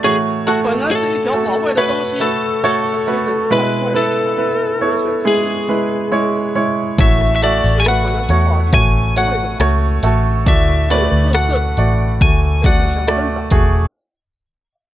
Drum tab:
HH |----------------|----------------|x-x-xxx-x-x-x-x-|x-x-xxx-x-x-x-x-|
SD |----------------|----------------|-r--r-------r---|-r--r-------r---|
BD |----------------|----------------|o-------o-------|o-------o-o---o-|